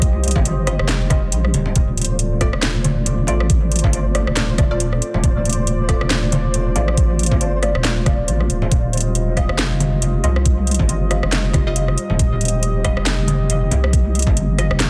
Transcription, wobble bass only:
Already playing: C2
0.36 G1
0.80 F1
1.32 A#1
1.54 D#1
1.76 D1
2.54 D#1
3.28 A1
3.84 G1
4.27 D#1
5.14 D1
5.24 D1
6.01 D#1
6.76 A1
7.32 G1
7.75 D#1
8.28 A1
8.50 D1
8.72 D#1
9.49 F1
10.24 C2
10.80 G1
11.23 F1
12.10 D#1
12.20 D#1
12.97 F1
13.71 C2
14.27 G1
14.71 F1

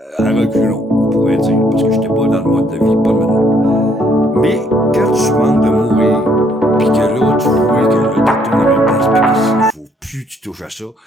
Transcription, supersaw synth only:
0.19 A3 C#4 E4 A4 C#5
0.54 A3 C#4 E4 A4 B4
0.90 A3 C#4 E4 A4 B4
1.14 A3 C#4 E4 A4 B4
1.38 A3 C#4 E4 A4 F#5
1.73 A3 C#4 E4 A4 E5
2.09 A3 C#4 E4 A4 C#5
2.45 A3 C#4 E4 A4 B4
2.81 A3 C#4 E4 A4 B4
3.04 A3 C#4 E4 A4 B4
3.28 A3 C#4 E4 A4 F#5
3.64 A3 C#4 E4 A4 E5
4.00 A3 D4 F#4 A4 D5
4.35 A3 D4 F#4 A4 B4
4.71 A3 D4 F#4 A4 B4
4.95 A3 D4 F#4 A4 B4
5.19 A3 D4 F#4 A4 F#5
5.54 A3 D4 F#4 A4 E5
5.90 A3 D4 F#4 A4 D5
6.26 A3 D4 F#4 A4 B4
6.62 A3 D4 F#4 A4 B4
6.85 A3 D4 F#4 A4 B4
7.21 A3 D4 F#4 A4 F#5
7.45 A3 D4 F#4 A4 B4
7.69 A3 D4 F#4 A4 B4
7.81 A3 C#4 E4 A4 C#5
8.16 A3 C#4 E4 A4 B4
8.52 A3 C#4 E4 A4 B4
8.76 A3 C#4 E4 A4 B4
9.00 A3 C#4 E4 A4 F#5
9.35 A3 C#4 E4 A4 E5

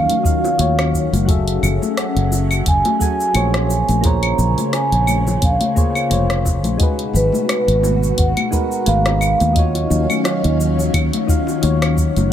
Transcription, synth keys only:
Already playing: D#3 D#4 F4 F#4 C#5
0.23 D#3 D#4 F4 F#4 F5
0.58 D#3 D#4 F4 F#4 C#5
1.25 F#3 F#4 G#4
1.29 A4 E5
2.99 F#3 F#4 G#4 A4 G#5
3.34 A#3 F4 G#4 C5 C#5
4.01 A#3 F4 G#4
4.05 C5 C#5
5.75 A#3 F4 G#4 C5 C#5
6.10 A#3 F4 G#4 C5 C#5
6.77 G#3 D#4 F#4
6.81 G#4 B4
8.51 G#3 D#4 F#4 A#4 B4
8.86 G#3 D#4 F#4 A#4 B4
9.53 D#3 D#4 F4
9.57 F#4 C#5
11.27 D#3 D#4 F4 F#4 F5
11.61 D#3 D#4 F4 F#4 C#5
12.29 F#3

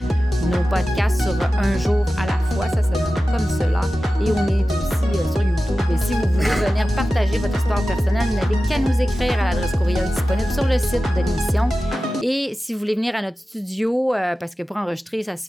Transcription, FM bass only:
0.32 B1
0.43 B1
0.76 B1
0.87 B1
1.20 B1
1.30 B1
1.63 B1
1.74 B1
2.07 D#2
2.18 D#2
2.51 D#2
2.62 D#2
2.95 D#2
3.06 D#2
3.38 D#2
3.49 D#2
3.82 D#2
3.93 D#2
4.26 D#2
4.37 D#2
4.70 D#2
4.81 D#1
5.14 D#2
5.25 D#2
5.58 G#1
5.68 G#1
6.01 G#1
6.12 G#1
6.45 G#1
6.56 G#1
6.89 G#1
7.00 G#1
7.33 G#1
7.44 G#1
7.77 G#1
7.87 G#1
8.20 G#1
8.31 G#1
8.64 G#1
8.75 G#1
9.08 E1
9.19 E1
9.52 E1
9.63 E1
9.96 E1
10.07 E1
10.39 E1
10.50 E1
10.83 E1
10.94 E1
11.27 E1
11.38 E1
11.71 E1
11.82 E1

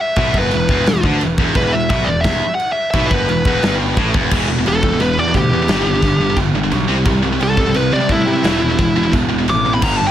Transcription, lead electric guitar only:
0.01 E5
0.19 E5
0.38 B4
1.56 B4
1.72 E5
1.90 E5
2.04 D5
2.21 E5
2.55 F#5
2.72 E5
2.91 E5
3.07 B4
4.68 A4
5.01 B4
5.19 D5
5.35 G4
7.43 A4
7.75 B4
7.94 D5
8.12 E4
9.50 D6
9.74 B5
9.84 A#5
9.96 A5
10.07 G5

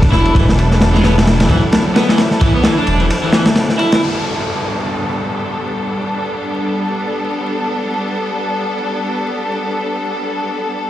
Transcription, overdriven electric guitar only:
0.12 E4
0.35 E3
0.94 G#3
1.04 B3
1.50 E3
1.96 B3
2.09 E3
2.42 E3
2.55 B3
2.64 E3
2.77 D4
3.00 E3
3.23 E3
3.33 E3
3.79 E4

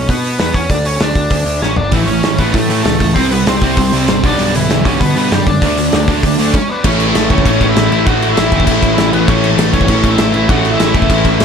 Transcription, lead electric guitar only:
0.09 B3 B4
0.39 B3 B4
0.54 C#4 C#5
0.70 D4 D5
0.86 C#4 C#5
1.02 D4 D5
1.62 C#4 C#5
1.77 D4 D5
1.93 E3 E4
2.06 C#4 C#5
2.39 B3 B4
2.54 A3 A4
2.83 A3 A4
3.14 C4 C5
3.31 B3 B4
3.48 C4 C5
4.10 C4 C5
4.25 D4 D5
4.54 E3 E4
4.85 C#4 C#5
5.00 B3 B4
5.16 B3 B4
5.32 G3 G4
5.47 D4 D5
6.53 C#4 C#5
6.69 B3 D4 B4 D5
6.85 C#4 C#5
7.08 A3 A4
7.30 C#4 C#5
7.46 C#4 C#5
7.69 E4 E5
7.91 E4 E5
8.06 F#4 F#5
8.29 E4 E5
8.38 E4 E5
9.13 B3 B4
9.27 C#4 C#5
9.51 A3 A4
9.73 C#4 C#5
9.89 C#4 C#5
10.10 E4 E5
10.34 E4 E5
10.49 F#4 F#5
10.72 E4 E5
10.81 E4 E5

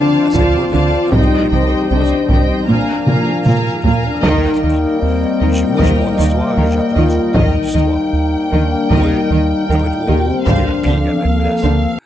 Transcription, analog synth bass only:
Already playing: D3
0.34 D2
0.75 D2
1.13 C2
1.52 C2
1.91 C2
2.29 C2
2.68 A#3
3.08 A#3
3.46 A#2
3.86 A#2
4.25 D#2
4.64 D#2
5.02 D#2
5.41 D#2
5.80 D#2
6.19 D#2
6.57 D#2
6.96 D#2
7.35 D#2
7.74 D#2
8.13 D#2
8.52 D#2
8.90 D#2
9.31 D#2
9.69 D#2
10.09 D#2
10.46 D2
10.86 D2
11.25 D2
11.64 D2

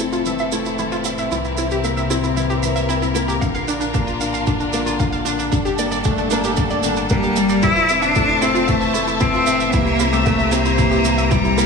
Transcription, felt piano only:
Already playing: A3
0.00 C4
0.26 E3
0.52 A3
0.79 E3
1.05 C4
1.31 E3
1.58 C4
1.84 A#3
2.11 C4
2.37 E3
2.63 E3
2.90 C4
3.16 A#3
3.43 D3
3.68 D4
3.95 A#3
4.21 D4
4.48 D3
4.74 A#3
5.00 D3
5.27 D4
5.52 D3
5.79 A#3
6.06 A3
6.32 A#3
6.58 D3
6.85 D3
7.11 A#3
7.37 G3
7.64 E3
7.90 C4
8.16 A3
8.43 C4
8.69 E3
8.95 A3
9.21 E3
9.47 C4
9.74 E3
10.00 C4
10.26 A#3
10.53 C4
10.79 E3
11.05 E3
11.31 C4
11.58 A#3

